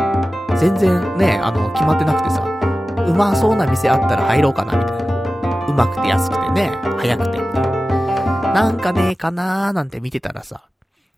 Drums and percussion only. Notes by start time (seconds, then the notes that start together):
0.14 djembe bass
0.23 djembe slap, djembe tone
0.49 djembe tone, djembe bass
0.76 djembe slap, djembe tone
0.86 djembe slap, djembe bass
1.02 djembe tone
1.21 djembe bass
1.29 djembe slap, djembe tone
1.55 djembe tone, djembe bass
1.82 djembe slap, djembe tone
1.91 djembe bass
2.08 djembe slap, djembe tone
2.27 djembe bass
2.35 djembe slap, djembe tone
2.62 djembe tone, djembe bass
2.88 djembe slap, djembe tone
2.97 djembe slap, djembe bass
3.14 djembe tone
3.33 djembe bass
3.41 djembe slap, djembe tone
3.59 djembe slap
3.67 djembe tone, djembe bass
3.94 djembe slap, djembe tone
4.02 djembe slap, djembe bass
4.19 djembe tone
4.36 djembe bass
4.45 djembe tone
4.63 djembe slap
4.72 djembe tone, djembe bass
4.99 djembe slap, djembe tone
5.08 djembe slap, djembe bass
5.17 djembe slap
5.25 djembe tone
5.43 djembe bass
5.51 djembe slap, djembe tone
5.78 djembe tone, djembe bass
6.05 djembe slap, djembe tone
6.13 djembe bass
6.31 djembe slap, djembe tone
6.49 djembe bass
6.57 djembe slap
6.83 djembe tone
7.11 djembe slap, djembe tone
7.19 djembe slap, djembe bass
7.37 djembe tone
7.54 djembe bass
7.64 djembe slap, djembe tone
7.89 djembe tone, djembe bass
8.17 djembe slap
8.26 djembe bass
8.43 djembe slap, djembe tone
8.61 djembe bass
8.70 djembe slap, djembe tone
8.95 djembe tone, djembe bass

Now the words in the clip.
全然ね、あの、決まってなくてさ、うまそうな店あったら入ろうかな、みたいな。うまくて安くてね、早くて、みたいな。なんかねえかなーなんて見てたらさ、